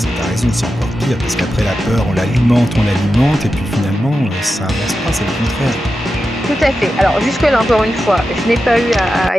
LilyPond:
<<
  \new Staff \with { instrumentName = "Distorted electric guitar" } { \clef bass \time 4/4 \key aes \lydian \tempo 4 = 155 <ees, bes, ees>8 <ees, bes,>8 <ees, bes,>8 <ees, bes,>8 <ees, bes,>8 <ees, bes,>8 <ees, bes, ees>8 <ees, bes,>8 | <aes, ees aes>8 <aes, ees>8 <aes, ees>8 <aes, ees>8 <aes, ees>8 <aes, ees>8 <aes, ees aes>8 <aes, ees>8 | <aes, ees aes>8 <aes, ees>8 <aes, ees>8 <aes, ees>8 <aes, ees>8 <aes, ees>8 <aes, ees aes>8 <aes, ees>8 | \key ees \major <ees, bes, ees>8 <ees, bes, ees>8 <ees, bes, ees>8 <ees, bes, ees>8 <ees, bes, ees>8 <ees, bes, ees>8 <ees, bes, ees>8 <ees, bes, ees>8 |
<ees, bes, ees>8 <ees, bes, ees>8 <ees, bes, ees>8 <ees, bes, ees>8 <c g c'>8 <c g c'>8 <aes, ees aes>8 <aes, ees aes>8 | <ees, bes, ees>8 <ees, bes, ees>8 <ees, bes, ees>8 <ees, bes, ees>8 <ees, bes, ees>8 <ees, bes, ees>8 <ees, bes, ees>8 <ees, bes, ees>8 | }
  \new Staff \with { instrumentName = "Distorted electric guitar" } { \clef bass \time 4/4 \key aes \lydian <ees, bes, ees>8 <ees, bes,>8 <ees, bes,>8 <ees, bes,>8 <ees, bes,>8 <ees, bes,>8 <ees, bes, ees>8 <ees, bes,>8 | <aes, ees aes>8 <aes, ees>8 <aes, ees>8 <aes, ees>8 <aes, ees>8 <aes, ees>8 <aes, ees aes>8 <aes, ees>8 | <aes, ees aes>8 <aes, ees>8 <aes, ees>8 <aes, ees>8 <aes, ees>8 <aes, ees>8 <aes, ees aes>8 <aes, ees>8 | \key ees \major <ees, bes, ees>8 <ees, bes, ees>8 <ees, bes, ees>8 <ees, bes, ees>8 <ees, bes, ees>8 <ees, bes, ees>8 <ees, bes, ees>8 <ees, bes, ees>8 |
<ees, bes, ees>8 <ees, bes, ees>8 <ees, bes, ees>8 <ees, bes, ees>8 <c g c'>8 <c g c'>8 <aes, ees aes>8 <aes, ees aes>8 | <ees, bes, ees>8 <ees, bes, ees>8 <ees, bes, ees>8 <ees, bes, ees>8 <ees, bes, ees>8 <ees, bes, ees>8 <ees, bes, ees>8 <ees, bes, ees>8 | }
  \new Staff \with { instrumentName = "Picked electric bass" } { \clef bass \time 4/4 \key aes \lydian bes,,8 bes,,8 bes,,8 bes,,8 bes,,8 bes,,8 bes,,8 bes,,8 | aes,,8 aes,,8 aes,,8 aes,,8 aes,,8 aes,,8 aes,,8 aes,,8 | aes,,8 aes,,8 aes,,8 d,8 r2 | \key ees \major ees,,8 ees,,8 ees,,8 ees,,8 ees,,8 ees,,8 ees,,8 bes,,8 |
ees,,8 ees,,8 ees,,8 ces,8 c,8 bes,,8 aes,,8 d,8 | ees,,8 ees,,8 ees,,8 ees,,8 ees,,8 ees,,8 ees,,8 bes,,8 | }
  \new DrumStaff \with { instrumentName = "Drums" } \drummode { \time 4/4 <bd cymr>8 sn8 <bd cymr>8 sn8 <bd cymr>8 sn8 <bd cymr>8 sn8 | <bd cymr>8 sn8 <bd cymr>8 sn8 <bd cymr>8 sn8 <bd cymr>8 sn8 | <bd cymr>8 sn8 <bd cymr>8 sn8 r4 r4 | <cymc bd>8 sn8 <bd cymr>8 sn8 <bd cymr>8 sn8 <bd cymr>8 sn16 bd16 |
<bd cymr>8 sn8 <bd cymr>8 sn8 <bd cymr>8 sn8 <bd cymr>8 sn16 bd16 | <bd cymr>8 sn8 <bd cymr>8 sn8 <bd cymr>8 sn8 <bd cymr>8 sn16 bd16 | }
>>